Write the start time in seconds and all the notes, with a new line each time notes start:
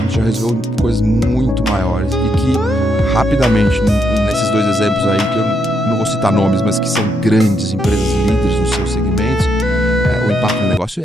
Already playing: F#2 B2 A3 B3 C#4 D#4 A4 C#5
0.14 B2, kick
0.34 closed hi-hat, open hi-hat
0.49 closed hi-hat
0.64 closed hi-hat
0.77 A1 A2 G#3 C#4 D#4, kick, closed hi-hat
0.81 B4
1.22 A1 C#5, kick, cross-stick, closed hi-hat
1.45 A2 G#3 C#4 D#4
1.49 C#5
1.67 C#2, clap, closed hi-hat
2.12 G#4, closed hi-hat
2.34 E2, kick
2.54 G#4 C#5, closed hi-hat
2.78 A2 G#3 C#4 D#4 F#4
2.99 A1, kick
3.43 B4, clap, closed hi-hat
3.67 A1, kick
3.87 B1 D#5, kick, closed hi-hat, open hi-hat
4.02 closed hi-hat
4.17 closed hi-hat
4.30 B2 E3 A3 B3 C#4 E4 E5, closed hi-hat
4.34 B4
4.75 closed hi-hat
4.98 B2 A3 C#4 D#4
5.02 B4
5.07 E4
5.19 clap, closed hi-hat
5.64 closed hi-hat
6.07 closed hi-hat
6.30 B2 A3 C#4 E4
6.34 C#5
6.96 clap, closed hi-hat
7.40 cross-stick, open hi-hat
7.79 G4
7.83 B1 B2 E3 A3 B3 C#4 E4 G#4 B4, kick, closed hi-hat, crash
8.28 B1 C#5, kick, cross-stick, closed hi-hat
8.73 clap, closed hi-hat
9.11 G#4
9.17 C#2 A4, closed hi-hat
9.40 B1, kick
9.60 B4, closed hi-hat
10.05 B2 D#5, kick
10.30 D#5
10.47 B2 A3 C#4 E4, clap, closed hi-hat
10.52 B4
10.73 B1, kick